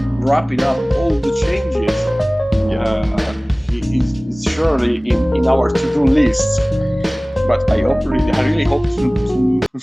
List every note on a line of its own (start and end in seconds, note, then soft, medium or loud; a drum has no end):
0.00 0.55 A#1 loud
0.00 0.86 G#3 medium
0.00 0.87 C4 soft
0.00 0.87 C#4 medium
0.26 closed hi-hat medium
0.58 1.20 C2 medium
0.58 0.79 C5 medium
0.58 snare medium
0.58 closed hi-hat medium
0.78 0.91 A#4 medium
0.90 1.09 C5 medium
0.90 kick loud
0.90 open hi-hat medium
1.10 1.16 G#4 medium
1.10 kick medium
1.23 1.84 C#2 medium
1.23 1.44 A#4 medium
1.23 closed hi-hat loud
1.42 1.76 C5 medium
1.42 kick medium
1.42 snare soft
1.42 closed hi-hat medium
1.56 closed hi-hat medium
1.75 1.88 G#4 medium
1.88 2.18 A#1 medium
1.88 2.08 C#5 medium
1.88 snare loud
1.88 closed hi-hat medium
2.07 2.20 C5 medium
2.20 2.51 G1 loud
2.20 2.40 D#5 loud
2.20 closed hi-hat medium
2.40 3.00 C#5 medium
2.52 3.13 F#1 medium
2.52 3.45 G#3 medium
2.52 3.45 A3 soft
2.52 3.45 E4 medium
2.52 kick loud
2.52 closed hi-hat loud
2.85 closed hi-hat medium
3.03 kick medium
3.17 3.66 C#2 medium
3.17 snare loud
3.17 closed hi-hat medium
3.49 kick loud
3.49 open hi-hat medium
3.69 muted upright bass stroke soft
3.69 kick medium
3.69 closed hi-hat medium
3.81 4.43 B1 medium
3.81 5.06 A3 medium
3.81 5.06 C#4 medium
3.81 5.07 D#4 medium
3.81 closed hi-hat loud
4.01 kick medium
4.14 closed hi-hat medium
4.46 4.76 D#2 medium
4.46 snare loud
4.46 closed hi-hat medium
4.65 kick medium
4.78 5.09 D2 loud
4.78 closed hi-hat medium
5.10 5.72 C#2 loud
5.10 6.03 F3 medium
5.10 6.03 C4 soft
5.10 6.03 D#4 medium
5.10 5.32 C5 medium
5.10 kick loud
5.10 closed hi-hat loud
5.32 5.54 A#4 medium
5.43 closed hi-hat medium
5.53 5.75 G#4 medium
5.75 6.24 C2 medium
5.75 6.19 A#4 medium
5.75 snare loud
5.75 closed hi-hat medium
6.07 kick medium
6.07 closed hi-hat medium
6.18 6.40 C5 medium
6.26 muted upright bass stroke soft
6.26 kick medium
6.26 closed hi-hat medium
6.39 7.01 G#1 medium
6.39 7.39 C#5 loud
6.39 closed hi-hat loud
6.58 kick medium
6.58 snare soft
6.58 closed hi-hat medium
6.71 7.00 C3 soft
6.71 7.00 F3 soft
6.71 7.01 D#4 medium
6.71 closed hi-hat medium
7.04 7.34 C#2 medium
7.04 snare loud
7.04 closed hi-hat medium
7.36 7.67 F#1 medium
7.36 7.69 C5 loud
7.36 closed hi-hat medium
7.68 8.29 F1 loud
7.68 8.61 G#3 medium
7.68 8.61 B3 medium
7.68 8.10 D#4 medium
7.68 7.91 C#5 loud
7.68 kick loud
7.68 closed hi-hat loud
7.90 8.00 D#5 loud
8.01 closed hi-hat medium
8.11 8.67 D#4 loud
8.19 kick loud
8.32 8.82 G#1 medium
8.32 snare loud
8.32 closed hi-hat medium
8.64 8.95 F4 medium
8.64 kick medium
8.64 open hi-hat medium
8.84 muted upright bass stroke soft
8.84 kick medium
8.96 9.59 A#1 loud
8.96 9.66 F#3 medium
8.96 9.66 G#3 soft
8.96 9.66 D4 medium
8.96 9.31 G#4 medium
8.96 closed hi-hat loud
9.16 kick medium
9.16 closed hi-hat medium
9.29 9.63 F#4 medium
9.29 closed hi-hat medium
9.62 9.66 F#2 medium
9.62 9.66 G#4 medium
9.62 snare loud
9.62 closed hi-hat medium